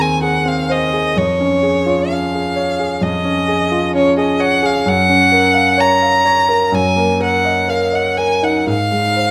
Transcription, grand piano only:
Already playing: D#2 G#4
0.00 C4
0.22 G#4
0.45 C4
0.69 C5
0.93 G#4
1.17 F2
1.40 C#4
1.63 G#4
1.86 F4
2.10 C#4
2.34 G#4
2.56 C#5
2.79 G#4
3.01 F2
3.24 C#4
3.48 G#4
3.71 F4
3.95 C#4
4.17 G#4
4.40 C#5
4.63 G#4
4.86 F#2
5.09 C#4
5.32 A#4
5.54 F5
5.78 C#5
6.02 F5
6.25 C#5
6.49 A#4
6.72 F#2
6.96 A#3
7.20 A#4
7.45 D#5
7.68 A#4
7.92 D#5
8.17 A#4
8.43 D#4
8.67 G#2
8.91 G#3
9.17 C5

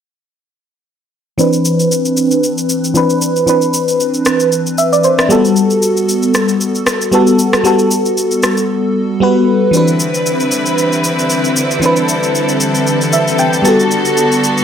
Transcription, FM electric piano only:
1.38 E3 C4 D4 B4
2.94 E3 C4 D4 B4
3.46 E3 C4 D4 B4
4.78 E5
4.93 D5
5.04 C5
5.19 B4
5.29 G3 B3 F#4 A4
7.12 G3 B3 F#4 A4
7.64 G3 B3 F#4 A4
9.20 G3 B3 F#4 B4
9.71 E3 C4 D4
9.77 B4
11.80 E3 C4 D4
11.86 B4
13.13 E5
13.39 G5
13.62 G3 B3 A5
13.66 F#4 A4

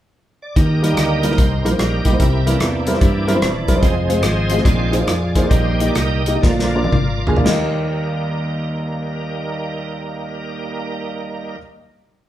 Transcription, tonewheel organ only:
0.42 D5
0.55 G4 A#4 D#5
0.82 G3 A#3 D#4
0.96 G4 A#4 D#5
1.36 D#4 G4 C5
1.77 G3 A#3 D#4 G4 A#4
2.18 E4 G4 A#4
2.46 E3 A#3 D4
2.58 A#3 E4 G4
3.67 D5
3.76 D5 D#5
3.81 F3 G#3 C4 G#4 C5
4.21 G#4 C5 D#5
4.63 D#3 G#3 C4 F4 G#4 D5
5.05 F4 G#4 D5
5.49 D#3 G3 A#3 D#4 G4 C5
5.87 D5
5.94 G4 A#4 D#5
6.41 D3 F3 A#3 F4 A#4 D5
7.44 G3 A#3 D#4 A#4

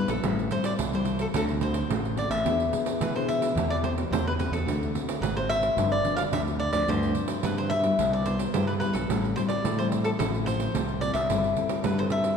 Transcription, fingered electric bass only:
0.08 A#1
0.24 A1
0.79 C2
1.34 D2
1.90 A1
2.30 A1
2.45 E2
3.01 E3
3.55 E2
4.11 E2
4.51 E2
4.66 D2
5.21 G#1
5.77 G1
6.32 D2
6.73 D2
6.88 D2
7.44 G2
7.99 C2
8.54 G2
8.95 B1
9.09 A1
9.64 A2
10.20 A1
10.75 C2
11.14 C2
11.30 G1
11.85 G2

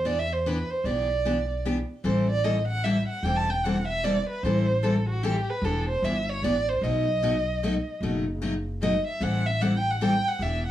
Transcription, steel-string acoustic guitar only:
0.05 E3 B3 D4 G4
0.46 E3 B3 D4 G4
0.85 E3 B3 D4 G4
1.25 E3 B3 D4 G4
1.65 E3 B3 D4 G4
2.04 E3 G3 C4 E4 A4
2.44 E3 G3 C4 E4 A4
2.84 E3 G3 C4 E4 A4
3.24 E3 G3 C4 E4 A4
3.65 E3 G3 C4 E4 A4
4.03 E3 G3 C4 E4 A4
4.45 E3 G3 C4 E4 A4
4.83 E3 G3 C4 E4 A4
5.23 E3 G3 C4 E4 A4
5.64 E3 B3 D4 G4
6.04 E3 B3 D4 G4
6.44 E3 B3 D4 G4
6.83 B2 F#3 A3 D#4 F#4
7.23 B2 F#3 A3 D#4 F#4
7.63 B2 F#3 A3 D#4 F#4
8.03 B2 F#3 A3 D#4 F#4
8.42 B2 F#3 A3 D#4 F#4
8.82 B2 F#3 A3 D#4 F#4
9.21 E3 G3 C4 E4 A4
9.61 E3 G3 C4 E4 A4
10.01 E3 G3 C4 E4 A4
10.41 E3 B3 D4 G4

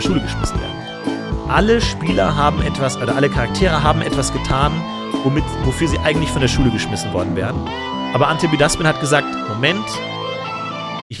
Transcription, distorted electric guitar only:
0.00 A2 E3 A3
0.53 A2 E3 A3
0.79 E3 A3
1.04 A2 E3 A3
1.31 E3 A3
1.55 G2 D3 G3
1.82 D3 G3
2.07 G2 D3 G3
2.58 G2 D3 G3
2.84 D3 G3
3.10 G2 D3 G3
3.35 D3 G3
3.60 A2 E3 A3
3.86 E3 A3
4.11 A2 E3 A3
4.61 A2 E3 A3
4.86 E3 A3
5.12 A2 E3 A3
5.36 E2 B2 E3
5.60 E2 B2 E3
5.87 B2 E3
6.13 E2 B2 E3
6.65 E2 B2 E3
6.89 B2 E3
7.15 E2 B2 E3
7.42 B2 E3
7.68 C3
7.93 G3
8.19 C4
8.45 G4
8.68 E4
8.94 C4
9.19 E4
9.45 C4
9.70 A2
9.95 E3
10.22 C4
10.46 A4
10.71 E4
10.96 C4

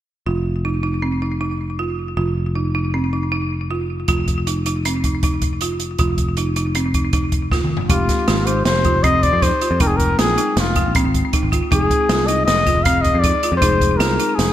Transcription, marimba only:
0.27 F4
0.65 D#4
0.83 D#4
1.02 C4
1.22 D#4
1.41 D#4
1.79 F4
2.17 F4
2.55 D#4
2.75 D#4
2.94 C4
3.13 D#4
3.32 D#4
3.71 F4
4.09 F4
4.47 D#4
4.66 D#4
4.86 C4
5.05 D#4
5.24 D#4
5.62 F4
5.99 F4
6.38 D#4
6.56 D#4
6.75 C4
6.95 D#4
7.13 D#4
7.52 F4
7.90 D#4
8.28 F4
8.47 D#4
8.85 F4
9.04 C4
9.42 D#4
9.62 F4
9.80 D#4
10.19 F4
10.38 D#4
10.76 F4
10.96 C4
11.33 D#4
11.52 F4
11.72 D#4
12.10 F4
12.28 D#4
12.67 F4
12.86 C4
13.25 D#4
13.43 F4
13.62 D#4
14.00 F4
14.20 D#4

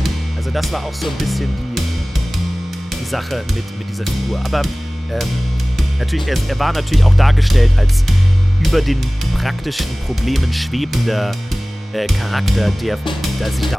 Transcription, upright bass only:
0.06 D#2
0.63 C#2
1.20 C2
1.59 muted upright bass stroke
1.77 E2
1.97 C2
2.16 A#1
2.34 F2
2.91 E2
3.49 G2
4.08 C2
4.65 D#2
5.22 B1
5.79 C#2
6.36 G#1
6.94 F#1
7.51 F1
8.09 F#1
8.66 G#1
9.23 A#1
9.61 muted upright bass stroke
9.80 C#2
10.37 D#2
10.94 A#2
11.51 G#2
12.10 G2
12.67 D2
13.24 C2

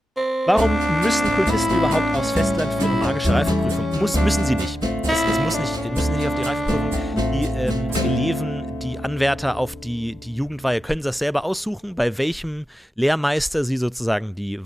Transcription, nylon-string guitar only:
0.57 D3 A3 C4 F4
1.03 A3 C4 F4
1.46 A2 A3 C4 F4
1.70 A3 C4 F4
1.92 A3 C4 F4
2.36 A2 G3 C#4 E4
2.80 G3 C#4 E4
3.25 E3 G3 C#4 E4
3.46 G3 C#4 E4
4.14 D3 A3 C4 F4
4.82 A3 C4 F4
5.05 A2
5.27 A3 C4 F4
5.96 D3 A3 C4 F4
6.68 A3 C4 F4
6.93 A2
7.16 A3 C4 F4
7.67 A3 C4 F4
7.89 D3
7.95 A3
7.99 C4
8.04 F4

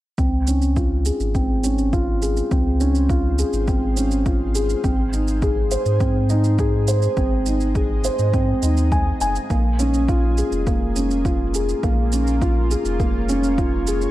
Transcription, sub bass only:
0.18 C#2
1.20 G#1
2.51 C#2
3.53 G#1
4.84 G#1
5.86 G#2
7.17 G#1
8.19 G#2
8.63 D#2
9.21 F#1
9.50 A#1
10.52 F1
11.83 A#1
12.85 F1

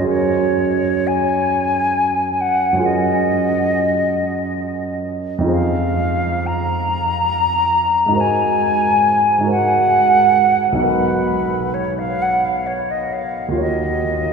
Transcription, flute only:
0.08 C#5
1.07 G#5
2.40 F#5
2.85 D#5
5.51 F5
6.46 A#5
8.20 G#5
9.50 F#5
10.84 B4
11.74 C#5
11.98 F5
12.22 F#5
12.44 F5
12.66 C#5
12.90 D#5
13.13 F5
13.60 D#5

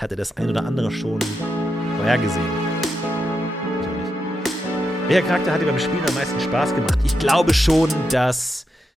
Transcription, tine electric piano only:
0.38 E3 A3 C#4
0.42 G#4
1.39 E3 A3 C#4 G#4
2.00 E3 A3 C#4 G#4
3.02 E3 A3 C#4 G#4
3.62 F#3 B3 D4 A4
4.64 F#3 B3 D4 A4
5.25 F#3 B3 D4
5.29 A4
6.27 F#3 B3 D4 A4
6.58 F#3 B3 D4 A4
6.87 E3 A3
6.91 G#4
7.88 E3 A3 C#4 G#4

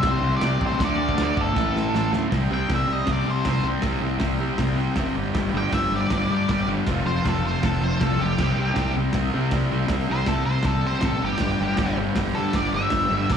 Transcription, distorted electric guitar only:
0.02 C3 G3 C4
0.79 D3 A3 D4
1.54 A2 E3 A3
2.30 C3 G3 C4
2.50 C3 G3 C4
2.68 C3 G3 C4
2.88 C3 G3 C4
3.06 C3 G3 C4
3.25 C3 G3 C4
3.46 C3 G3 C4
3.64 C3 G3 C4
3.83 C3 G3 C4
4.02 C3 G3 C4
4.20 C3 G3 C4
4.39 C3 G3 C4
4.59 C3 G3 C4
4.77 C3 G3 C4
4.97 C3 G3 C4
5.15 G2 D3 G3
5.35 G2 D3 G3
5.52 G2 D3 G3
5.71 G2 D3 G3
5.91 G2 D3 G3
6.08 G2 D3 G3
6.29 G2 D3 G3
6.48 G2 D3 G3
6.67 G2 D3 G3
6.86 F2 C3 F3
7.06 F2 C3 F3
7.25 F2 C3 F3
7.43 F2 C3 F3
7.61 F2 C3 F3
7.81 F2 C3 F3
8.01 F2 C3 F3
8.20 F2 C3 F3
8.41 C3 G3 C4
8.60 C3 G3 C4
8.77 C3 G3 C4
8.97 C3 G3 C4
9.15 C3 G3 C4
9.33 C3 G3 C4
9.53 C3 G3 C4
9.71 C3 G3 C4
9.91 C3 G3 C4
10.09 C3 G3 C4
10.28 C3 G3 C4
10.45 C3 G3 C4
10.66 C3 G3 C4
10.84 C3 G3 C4
11.03 C3 G3 C4
11.21 G2 D3 G3
11.40 G2 D3 G3
11.60 G2 D3 G3
11.80 G2 D3 G3
11.98 G2 D3 G3
12.16 G2 D3 G3
12.36 G2 D3 G3
12.54 G2 D3 G3
12.73 G2 D3 G3
12.91 G2 D3 G3
13.10 G2 D3 G3
13.30 G2 D3 G3

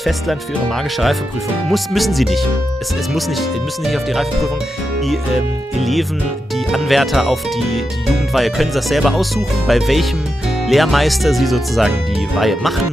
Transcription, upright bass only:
0.07 D#2
1.02 G2
1.95 C2
2.90 F2
3.84 A#1
4.78 C#2
5.72 F#2
6.19 G#2
6.66 F2
7.13 D#2
7.60 C#2
8.07 B1
8.54 A#1
9.01 G#1
9.47 G#1
9.95 C2
10.41 A#1
10.88 C2
11.36 C#2
11.83 D#2
12.30 F2
12.77 G#2

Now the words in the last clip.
Festland für ihre magische Reifeprüfung? Muss, müssen sie nicht es, es muss nicht, müssen nicht auf die Reifeprüfung. Die ähm, Eleven, die Anwärter auf die, die Jugendweihe können das selber aussuchen, bei welchem Lehrmeister sie sozusagen die Weihe machen